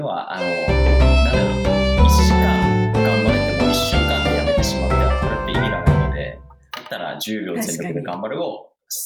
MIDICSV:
0, 0, Header, 1, 7, 480
1, 0, Start_track
1, 0, Key_signature, 0, "major"
1, 0, Tempo, 323974
1, 1007, Time_signature, 4, 2, 24, 8
1, 11989, End_track
2, 0, Start_track
2, 0, Title_t, "Fiddle"
2, 0, Program_c, 0, 110
2, 553, Note_on_c, 0, 72, 86
2, 1030, Note_on_c, 0, 74, 84
2, 1053, Note_off_c, 0, 72, 0
2, 1505, Note_on_c, 0, 76, 98
2, 1527, Note_off_c, 0, 74, 0
2, 1981, Note_on_c, 0, 72, 82
2, 2003, Note_off_c, 0, 76, 0
2, 2457, Note_on_c, 0, 74, 96
2, 2480, Note_off_c, 0, 72, 0
2, 2936, Note_on_c, 0, 71, 93
2, 2958, Note_off_c, 0, 74, 0
2, 3243, Note_on_c, 0, 69, 91
2, 3266, Note_off_c, 0, 71, 0
2, 4200, Note_off_c, 0, 69, 0
2, 4362, Note_on_c, 0, 72, 100
2, 4866, Note_on_c, 0, 74, 96
2, 4889, Note_off_c, 0, 72, 0
2, 5339, Note_on_c, 0, 76, 102
2, 5362, Note_off_c, 0, 74, 0
2, 5821, Note_on_c, 0, 77, 94
2, 5843, Note_off_c, 0, 76, 0
2, 6301, Note_on_c, 0, 74, 100
2, 6323, Note_off_c, 0, 77, 0
2, 6613, Note_on_c, 0, 72, 80
2, 6635, Note_off_c, 0, 74, 0
2, 8222, Note_off_c, 0, 72, 0
2, 11989, End_track
3, 0, Start_track
3, 0, Title_t, "Pedal steel guitar"
3, 0, Program_c, 1, 26
3, 7276, Note_on_c, 1, 76, 92
3, 7554, Note_off_c, 1, 76, 0
3, 7560, Note_on_c, 1, 74, 88
3, 7730, Note_off_c, 1, 74, 0
3, 7746, Note_on_c, 1, 72, 73
3, 8196, Note_off_c, 1, 72, 0
3, 8213, Note_on_c, 1, 72, 96
3, 8594, Note_off_c, 1, 72, 0
3, 8688, Note_on_c, 1, 72, 78
3, 8973, Note_off_c, 1, 72, 0
3, 11989, End_track
4, 0, Start_track
4, 0, Title_t, "Steel-string acoustic guitar"
4, 0, Program_c, 2, 25
4, 1004, Note_on_c, 2, 48, 58
4, 1012, Note_on_c, 2, 52, 52
4, 1019, Note_on_c, 2, 60, 56
4, 1021, Note_on_c, 2, 62, 63
4, 1319, Note_off_c, 2, 48, 0
4, 1323, Note_off_c, 2, 52, 0
4, 1327, Note_off_c, 2, 60, 0
4, 1328, Note_off_c, 2, 62, 0
4, 1492, Note_on_c, 2, 48, 68
4, 1498, Note_on_c, 2, 52, 74
4, 1503, Note_on_c, 2, 60, 73
4, 1508, Note_on_c, 2, 62, 75
4, 1659, Note_off_c, 2, 48, 0
4, 1662, Note_off_c, 2, 52, 0
4, 1665, Note_off_c, 2, 60, 0
4, 1668, Note_off_c, 2, 62, 0
4, 1967, Note_on_c, 2, 48, 53
4, 1974, Note_on_c, 2, 52, 50
4, 1976, Note_on_c, 2, 60, 62
4, 1981, Note_on_c, 2, 62, 61
4, 2281, Note_off_c, 2, 48, 0
4, 2285, Note_off_c, 2, 52, 0
4, 2286, Note_off_c, 2, 60, 0
4, 2288, Note_off_c, 2, 62, 0
4, 2429, Note_on_c, 2, 48, 61
4, 2438, Note_on_c, 2, 52, 65
4, 2440, Note_on_c, 2, 60, 64
4, 2443, Note_on_c, 2, 62, 73
4, 2608, Note_off_c, 2, 48, 0
4, 2613, Note_off_c, 2, 52, 0
4, 2614, Note_off_c, 2, 60, 0
4, 2615, Note_off_c, 2, 62, 0
4, 2913, Note_on_c, 2, 50, 49
4, 2918, Note_on_c, 2, 57, 51
4, 2921, Note_on_c, 2, 60, 60
4, 2924, Note_on_c, 2, 69, 65
4, 2926, Note_on_c, 2, 66, 55
4, 3235, Note_off_c, 2, 50, 0
4, 3238, Note_off_c, 2, 57, 0
4, 3239, Note_off_c, 2, 60, 0
4, 3241, Note_off_c, 2, 66, 0
4, 3241, Note_off_c, 2, 69, 0
4, 3404, Note_on_c, 2, 50, 65
4, 3409, Note_on_c, 2, 57, 81
4, 3413, Note_on_c, 2, 66, 63
4, 3414, Note_on_c, 2, 60, 66
4, 3421, Note_on_c, 2, 69, 76
4, 3577, Note_off_c, 2, 50, 0
4, 3579, Note_off_c, 2, 57, 0
4, 3581, Note_off_c, 2, 66, 0
4, 3582, Note_off_c, 2, 60, 0
4, 3585, Note_off_c, 2, 69, 0
4, 3881, Note_on_c, 2, 50, 51
4, 3885, Note_on_c, 2, 57, 58
4, 3887, Note_on_c, 2, 60, 66
4, 3889, Note_on_c, 2, 66, 62
4, 3894, Note_on_c, 2, 69, 70
4, 4200, Note_off_c, 2, 50, 0
4, 4202, Note_off_c, 2, 57, 0
4, 4203, Note_off_c, 2, 60, 0
4, 4204, Note_off_c, 2, 66, 0
4, 4206, Note_off_c, 2, 69, 0
4, 4356, Note_on_c, 2, 50, 71
4, 4362, Note_on_c, 2, 57, 67
4, 4364, Note_on_c, 2, 60, 69
4, 4369, Note_on_c, 2, 69, 75
4, 4371, Note_on_c, 2, 66, 62
4, 4534, Note_off_c, 2, 50, 0
4, 4537, Note_off_c, 2, 57, 0
4, 4538, Note_off_c, 2, 60, 0
4, 4540, Note_off_c, 2, 69, 0
4, 4541, Note_off_c, 2, 66, 0
4, 4843, Note_on_c, 2, 50, 48
4, 4846, Note_on_c, 2, 53, 53
4, 4850, Note_on_c, 2, 59, 57
4, 4853, Note_on_c, 2, 62, 59
4, 4854, Note_on_c, 2, 67, 70
4, 5162, Note_off_c, 2, 50, 0
4, 5163, Note_off_c, 2, 53, 0
4, 5165, Note_off_c, 2, 59, 0
4, 5167, Note_off_c, 2, 62, 0
4, 5167, Note_off_c, 2, 67, 0
4, 5332, Note_on_c, 2, 50, 72
4, 5335, Note_on_c, 2, 53, 69
4, 5339, Note_on_c, 2, 59, 72
4, 5340, Note_on_c, 2, 62, 70
4, 5349, Note_on_c, 2, 67, 72
4, 5502, Note_off_c, 2, 50, 0
4, 5504, Note_off_c, 2, 53, 0
4, 5506, Note_off_c, 2, 59, 0
4, 5506, Note_off_c, 2, 62, 0
4, 5511, Note_off_c, 2, 67, 0
4, 5817, Note_on_c, 2, 50, 54
4, 5824, Note_on_c, 2, 53, 60
4, 5828, Note_on_c, 2, 59, 63
4, 5831, Note_on_c, 2, 67, 57
4, 5834, Note_on_c, 2, 62, 68
4, 6129, Note_off_c, 2, 50, 0
4, 6133, Note_off_c, 2, 53, 0
4, 6135, Note_off_c, 2, 59, 0
4, 6136, Note_off_c, 2, 67, 0
4, 6138, Note_off_c, 2, 62, 0
4, 6289, Note_on_c, 2, 50, 66
4, 6296, Note_on_c, 2, 53, 69
4, 6297, Note_on_c, 2, 59, 67
4, 6306, Note_on_c, 2, 62, 68
4, 6307, Note_on_c, 2, 67, 67
4, 6461, Note_off_c, 2, 50, 0
4, 6465, Note_off_c, 2, 53, 0
4, 6465, Note_off_c, 2, 59, 0
4, 6470, Note_off_c, 2, 62, 0
4, 6471, Note_off_c, 2, 67, 0
4, 6774, Note_on_c, 2, 48, 46
4, 6786, Note_on_c, 2, 55, 52
4, 6788, Note_on_c, 2, 59, 62
4, 6790, Note_on_c, 2, 64, 54
4, 6791, Note_on_c, 2, 67, 57
4, 7088, Note_off_c, 2, 48, 0
4, 7094, Note_off_c, 2, 55, 0
4, 7095, Note_off_c, 2, 59, 0
4, 7096, Note_off_c, 2, 64, 0
4, 7096, Note_off_c, 2, 67, 0
4, 7266, Note_on_c, 2, 48, 69
4, 7269, Note_on_c, 2, 55, 73
4, 7274, Note_on_c, 2, 59, 69
4, 7275, Note_on_c, 2, 64, 70
4, 7275, Note_on_c, 2, 67, 67
4, 7430, Note_off_c, 2, 48, 0
4, 7432, Note_off_c, 2, 55, 0
4, 7434, Note_off_c, 2, 59, 0
4, 7434, Note_off_c, 2, 67, 0
4, 7435, Note_off_c, 2, 64, 0
4, 7728, Note_on_c, 2, 48, 52
4, 7734, Note_on_c, 2, 55, 67
4, 7738, Note_on_c, 2, 59, 64
4, 7738, Note_on_c, 2, 64, 56
4, 7748, Note_on_c, 2, 67, 59
4, 8045, Note_off_c, 2, 48, 0
4, 8048, Note_off_c, 2, 55, 0
4, 8050, Note_off_c, 2, 59, 0
4, 8050, Note_off_c, 2, 64, 0
4, 8055, Note_off_c, 2, 67, 0
4, 8208, Note_on_c, 2, 48, 70
4, 8209, Note_on_c, 2, 55, 65
4, 8210, Note_on_c, 2, 59, 65
4, 8215, Note_on_c, 2, 67, 71
4, 8217, Note_on_c, 2, 64, 65
4, 8381, Note_off_c, 2, 48, 0
4, 8381, Note_off_c, 2, 55, 0
4, 8382, Note_off_c, 2, 59, 0
4, 8384, Note_off_c, 2, 67, 0
4, 8385, Note_off_c, 2, 64, 0
4, 8684, Note_on_c, 2, 48, 64
4, 8694, Note_on_c, 2, 55, 65
4, 8701, Note_on_c, 2, 59, 76
4, 8705, Note_on_c, 2, 64, 73
4, 8713, Note_on_c, 2, 67, 65
4, 8932, Note_off_c, 2, 48, 0
4, 8937, Note_off_c, 2, 55, 0
4, 8940, Note_off_c, 2, 59, 0
4, 8943, Note_off_c, 2, 64, 0
4, 8946, Note_off_c, 2, 67, 0
4, 11989, End_track
5, 0, Start_track
5, 0, Title_t, "Hollow-body jazz guitar"
5, 0, Program_c, 3, 26
5, 1019, Note_on_c, 3, 55, 74
5, 1506, Note_off_c, 3, 55, 0
5, 1979, Note_on_c, 3, 55, 76
5, 2445, Note_off_c, 3, 55, 0
5, 2463, Note_on_c, 3, 55, 72
5, 2946, Note_off_c, 3, 55, 0
5, 2946, Note_on_c, 3, 54, 80
5, 3220, Note_off_c, 3, 54, 0
5, 3238, Note_on_c, 3, 54, 79
5, 4197, Note_off_c, 3, 54, 0
5, 6614, Note_on_c, 3, 55, 71
5, 8223, Note_off_c, 3, 55, 0
5, 11989, End_track
6, 0, Start_track
6, 0, Title_t, "Upright bass"
6, 0, Program_c, 4, 32
6, 1007, Note_on_c, 4, 36, 80
6, 1776, Note_off_c, 4, 36, 0
6, 1964, Note_on_c, 4, 35, 78
6, 2374, Note_off_c, 4, 35, 0
6, 2463, Note_on_c, 4, 36, 75
6, 2865, Note_off_c, 4, 36, 0
6, 2925, Note_on_c, 4, 38, 86
6, 3696, Note_off_c, 4, 38, 0
6, 3882, Note_on_c, 4, 33, 75
6, 4655, Note_off_c, 4, 33, 0
6, 4851, Note_on_c, 4, 31, 91
6, 5621, Note_off_c, 4, 31, 0
6, 5814, Note_on_c, 4, 38, 80
6, 6583, Note_off_c, 4, 38, 0
6, 6773, Note_on_c, 4, 36, 82
6, 7542, Note_off_c, 4, 36, 0
6, 7740, Note_on_c, 4, 31, 77
6, 8506, Note_off_c, 4, 31, 0
6, 8700, Note_on_c, 4, 36, 85
6, 8980, Note_off_c, 4, 36, 0
6, 11989, End_track
7, 0, Start_track
7, 0, Title_t, "Cajon"
7, 1004, Note_on_c, 9, 36, 36
7, 1152, Note_off_c, 9, 36, 0
7, 1482, Note_on_c, 9, 38, 67
7, 1630, Note_off_c, 9, 38, 0
7, 1964, Note_on_c, 9, 36, 36
7, 2112, Note_off_c, 9, 36, 0
7, 2441, Note_on_c, 9, 38, 70
7, 2589, Note_off_c, 9, 38, 0
7, 2925, Note_on_c, 9, 36, 37
7, 3073, Note_off_c, 9, 36, 0
7, 3410, Note_on_c, 9, 38, 67
7, 3558, Note_off_c, 9, 38, 0
7, 3885, Note_on_c, 9, 36, 37
7, 4033, Note_off_c, 9, 36, 0
7, 4367, Note_on_c, 9, 38, 68
7, 4515, Note_off_c, 9, 38, 0
7, 4847, Note_on_c, 9, 36, 37
7, 4995, Note_off_c, 9, 36, 0
7, 5330, Note_on_c, 9, 38, 73
7, 5478, Note_off_c, 9, 38, 0
7, 5500, Note_on_c, 9, 38, 26
7, 5648, Note_off_c, 9, 38, 0
7, 5660, Note_on_c, 9, 38, 43
7, 5808, Note_off_c, 9, 38, 0
7, 5814, Note_on_c, 9, 36, 37
7, 5962, Note_off_c, 9, 36, 0
7, 6302, Note_on_c, 9, 38, 65
7, 6450, Note_off_c, 9, 38, 0
7, 6778, Note_on_c, 9, 36, 38
7, 6926, Note_off_c, 9, 36, 0
7, 7263, Note_on_c, 9, 38, 65
7, 7411, Note_off_c, 9, 38, 0
7, 7738, Note_on_c, 9, 36, 33
7, 7886, Note_off_c, 9, 36, 0
7, 8220, Note_on_c, 9, 38, 68
7, 8369, Note_off_c, 9, 38, 0
7, 8697, Note_on_c, 9, 36, 108
7, 8845, Note_off_c, 9, 36, 0
7, 11989, End_track
0, 0, End_of_file